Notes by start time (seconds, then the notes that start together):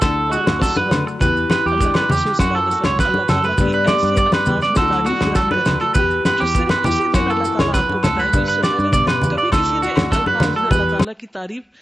0.02 D2 D3 E4 A4, kick, snare, low agogo, maracas
0.31 F#4, maracas
0.47 D2, snare, high conga, low agogo
0.62 F#3 A4, kick, snare, maracas
0.76 B4, high conga
0.91 D3 A3, snare, low conga, low agogo, maracas
1.07 muted clean electric guitar stroke, maracas
1.20 E2 E3 B3 E4 G4 B4, kick, snare, low conga, maracas
1.37 maracas
1.50 G4 B4, snare, high conga, low agogo, maracas
1.66 E2 G4, maracas
1.80 D3, kick, maracas
1.94 B4, snare, high conga, low agogo
2.10 E2 E3 G4, low conga, maracas
2.25 snare, maracas
2.39 F#2 E4 F#4, kick, snare, low agogo, maracas
2.55 A4
2.71 F#4, maracas
2.84 C#2 C#5, snare, high conga, low agogo
2.99 B4, kick, snare, maracas
3.14 high conga
3.28 F#2 A4, snare, low conga, low agogo, maracas
3.44 B4, maracas
3.58 G2 G3 B3 D4 G4, kick, low conga, maracas
3.73 B4, maracas
3.87 G4 D5, snare, high conga, low agogo, maracas
4.03 G2, maracas
4.17 G3 D5, kick, maracas
4.32 B4, snare, high conga, low agogo, maracas
4.46 E2 B3, low conga, maracas
4.61 D5, snare, maracas
4.76 D2 D3 F#3 A3 A4, kick, snare, low agogo, maracas
4.80 E4 F#4
4.92 snare
5.06 F#4, maracas
5.21 D2, snare, high conga, low agogo
5.35 F#3 A4, kick, snare, maracas
5.51 B4, high conga
5.65 D2 A3, snare, low conga, low agogo, maracas
5.81 A4, maracas
5.94 E2 E3 B4, kick, low conga, maracas
5.99 G4
6.11 maracas
6.25 G4 B4, snare, high conga, low agogo, maracas
6.40 E2 G4, maracas
6.55 B3, kick, maracas
6.69 B4, snare, high conga, low agogo, maracas
6.84 E2 E4 G4, low conga, maracas
7.01 maracas
7.14 F#2 E4 F#4, kick, snare, low agogo, maracas
7.30 A4, maracas
7.45 muted nylon-string guitar stroke, maracas
7.59 C#2 C#5, snare, high conga, low agogo
7.74 F#3 B4, kick, snare, maracas
7.89 high conga
8.03 C#2 A3 A4, snare, high conga, low conga, low agogo, maracas
8.19 B4, maracas
8.33 G2 D4, kick, low conga, maracas
8.48 B4, maracas
8.63 G4 D5, snare, low agogo, maracas
8.79 G2, maracas
8.92 B2 D5, kick, low conga, maracas
9.07 B4, snare, high conga, low agogo, maracas
9.22 E2 C#3, low conga, maracas
9.38 D5, maracas
9.52 D2 D3 E4 A4, kick, snare, low agogo, maracas
9.82 F#4, maracas
9.96 D2, snare, high conga, low agogo
10.11 F#3 A4, kick, snare, maracas
10.26 B4, high conga
10.40 D3 A3, snare, low conga, low agogo, maracas
10.56 A4, maracas
10.71 E2 E3 G4 B4, kick, low conga, maracas
10.89 maracas
10.99 muted clean electric guitar stroke, snare, high conga, low agogo, maracas